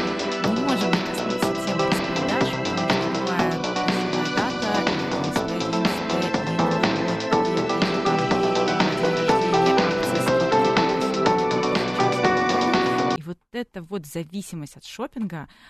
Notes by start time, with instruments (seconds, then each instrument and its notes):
Already playing: analog synth bass E1, tine electric piano G3 B3 E4 G4, string machine B4 E5 B5 E6
0.07 closed hi-hat
0.19 analog synth bass E1, closed hi-hat
0.32 closed hi-hat
0.44 analog synth bass B1, kick, closed hi-hat
0.56 analog synth bass B1, closed hi-hat
0.68 analog synth bass B1, closed hi-hat
0.81 tine electric piano G3 B3 E4 F#4, closed hi-hat
0.93 analog synth bass B1, kick, snare, closed hi-hat
1.05 closed hi-hat
1.18 analog synth bass B1, closed hi-hat
1.30 closed hi-hat
1.42 analog synth bass C2, tine electric piano C3 G3 C4 E4 G4, string machine C5, kick, closed hi-hat
1.55 closed hi-hat
1.67 analog synth bass C2, closed hi-hat
1.79 tine electric piano C3 G3 C4 E4 G4, closed hi-hat
1.92 analog synth bass G1, kick, snare, closed hi-hat
2.04 closed hi-hat
2.16 analog synth bass G1, closed hi-hat
2.29 closed hi-hat
2.41 analog synth bass C2, kick, closed hi-hat
2.53 analog synth bass C2, closed hi-hat
2.65 analog synth bass G1, closed hi-hat
2.77 tine electric piano C3 G3 C4 E4 G4, closed hi-hat
2.90 analog synth bass C2, kick, snare, closed hi-hat
3.02 closed hi-hat
3.14 analog synth bass C2, closed hi-hat
3.27 closed hi-hat
3.39 analog synth bass B1, tine electric piano B2 F#3 B3 D4 F#4, string machine B4 D5 F#5 D6, kick, closed hi-hat
3.52 closed hi-hat
3.64 analog synth bass B1, closed hi-hat
3.76 tine electric piano B2 F#3 B3 D4 F#4, closed hi-hat
3.88 analog synth bass B1, kick, snare, closed hi-hat
4.01 closed hi-hat
4.13 analog synth bass B1, closed hi-hat
4.25 closed hi-hat
4.37 analog synth bass F#1, kick, closed hi-hat
4.50 analog synth bass F#1, closed hi-hat
4.62 analog synth bass F#1, closed hi-hat
4.74 tine electric piano B2 F#3 B3 D4 E4, closed hi-hat
4.87 analog synth bass F#1, kick, snare, closed hi-hat
4.99 closed hi-hat
5.11 analog synth bass F#1, closed hi-hat
5.24 closed hi-hat
5.36 analog synth bass A1, tine electric piano A2 A3 C4 E4 A4, string machine C5 E5 A5 E6, kick, closed hi-hat
5.48 closed hi-hat
5.60 analog synth bass A1, closed hi-hat
5.73 tine electric piano A2 A3 C4 E4 A4, closed hi-hat
5.85 analog synth bass E2, kick, snare, closed hi-hat
5.97 closed hi-hat
6.09 analog synth bass E2, closed hi-hat
6.22 closed hi-hat
6.34 analog synth bass A1, kick, closed hi-hat
6.46 analog synth bass A1, closed hi-hat
6.59 analog synth bass E2, tine electric piano A2 A3 C4 E4 A4, kick, closed hi-hat
6.71 closed hi-hat
6.83 analog synth bass A1, kick, snare, closed hi-hat
6.96 closed hi-hat
7.08 analog synth bass A1, closed hi-hat
7.20 closed hi-hat
7.31 analog synth bass E1, tine electric piano G3 B3 E4 G4, string machine G4 B4, grand piano A4, kick, closed hi-hat
7.45 closed hi-hat
7.57 analog synth bass E1, closed hi-hat, high tom
7.69 tine electric piano G3 B3 E4 G4, closed hi-hat
7.82 analog synth bass E1, kick, snare, closed hi-hat
7.94 closed hi-hat
8.05 analog synth bass E1, grand piano G4, closed hi-hat, high tom
8.19 closed hi-hat, high tom
8.31 analog synth bass B1, kick, closed hi-hat
8.43 analog synth bass B1, closed hi-hat
8.55 analog synth bass B1, closed hi-hat
8.68 tine electric piano G3 B3 E4 F#5, closed hi-hat
8.80 analog synth bass B1, kick, snare, closed hi-hat
8.92 closed hi-hat, high tom
9.03 analog synth bass B1, grand piano B4, closed hi-hat
9.17 closed hi-hat
9.28 analog synth bass C2, tine electric piano C3 G3 C4 E4 G4, string machine C4, grand piano A4, kick, closed hi-hat
9.41 closed hi-hat
9.53 analog synth bass C2, grand piano G4, closed hi-hat
9.66 tine electric piano C3 G3 C4 E4 G4, closed hi-hat
9.77 analog synth bass G1, grand piano B4, kick, snare, closed hi-hat
9.91 closed hi-hat
10.03 analog synth bass G1, closed hi-hat, high tom
10.15 closed hi-hat, high tom
10.26 analog synth bass C2, grand piano C5, kick, closed hi-hat
10.40 analog synth bass C2, closed hi-hat
10.51 analog synth bass G1, grand piano A4, closed hi-hat, high tom
10.64 tine electric piano C3 G3 C4 E4 G4, closed hi-hat
10.76 analog synth bass C2, grand piano A4, kick, snare, closed hi-hat
10.89 closed hi-hat
11.01 analog synth bass C2, closed hi-hat
11.14 closed hi-hat
11.25 analog synth bass B1, tine electric piano B2 F#3 B3 D4 F#4, grand piano A4, string machine B4 D5 F#5 D6, kick, closed hi-hat
11.38 closed hi-hat
11.51 analog synth bass B1, closed hi-hat, high tom
11.63 tine electric piano B2 F#3 B3 D4 F#4, closed hi-hat
11.75 analog synth bass B1, kick, snare, closed hi-hat
11.88 closed hi-hat
11.99 analog synth bass B1, grand piano G4, closed hi-hat, high tom
12.12 closed hi-hat, high tom
12.23 analog synth bass F#1, grand piano F#4, kick, closed hi-hat
12.37 analog synth bass F#1, closed hi-hat
12.49 analog synth bass F#1, closed hi-hat
12.61 tine electric piano B2 F#3 B3 D4 E4, closed hi-hat
12.73 analog synth bass F#1, grand piano F#4, kick, snare, closed hi-hat
12.86 closed hi-hat, high tom
12.98 analog synth bass F#1, closed hi-hat
13.10 closed hi-hat